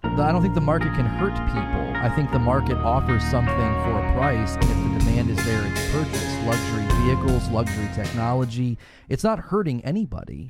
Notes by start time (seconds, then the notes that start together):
0.04 A#1 A#2 C#3 F3 G#3 A#3 F4 A#4
0.81 G#4 A#4
1.19 F4
1.56 C#4 G#4
1.95 A#4
2.32 D#1 D#2 D#3 F#3 C#4 F#4 A#4
2.71 D#5
3.09 D#4
3.47 A#3 C#5
3.84 F#3
4.22 D#4 D#5
4.61 F1 C#2 G#3 F4 A#4, kick, closed hi-hat
5.00 kick, closed hi-hat
5.38 F4 G#4, closed hi-hat
5.76 G#3, closed hi-hat
6.13 C#3 G#4, closed hi-hat
6.52 F4, closed hi-hat
6.90 F1 F2 D#3 F3 G#3 C4 C5, kick, closed hi-hat
7.28 F5, kick, closed hi-hat
7.66 D#4, closed hi-hat
8.04 C4 D#5, snare, closed hi-hat
8.42 G#3, closed hi-hat
8.80 D#4 F5, closed hi-hat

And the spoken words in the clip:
The, I don't think the market can hurt people. I think the market offers something for a price, and if the demand is there, it's purchased. Luxury vehicles, luxury technology. It's not hurting anybody.